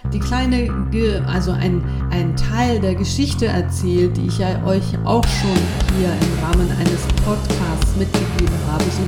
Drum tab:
CC |----------------|----------------|----------------|----------------|
HH |----------------|----------------|----------------|----------------|
SD |----------------|----------------|----------------|----------------|
BD |----------------|----------------|----------------|----------------|

CC |x---------------|----------------|----------------|
HH |----o---o---o---|o---o---o---o---|o---o---o---o---|
SD |----o-------o---|----o-------o---|----o-------o---|
BD |o------oo-------|o------oo-------|o------oo-------|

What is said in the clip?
die kleine, also ein, ein Teil der Geschichte erzählt, die ich ja euch auch schon hier im Rahmen eines Podcasts mitgegeben habe. So